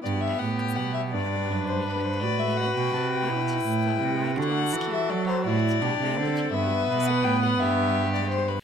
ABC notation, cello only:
X:1
M:12/8
L:1/16
Q:3/8=56
K:G
V:1 name="Cello" clef=bass
G,,2 A,,2 B,,2 G,,2 F,,2 G,,2 A,,3 B,, C,2 B,,2 A,,2 C,2 | D,2 E,2 F,2 A,,2 B,, C, D,2 G,,2 B,,2 A,,2 G,,6 |]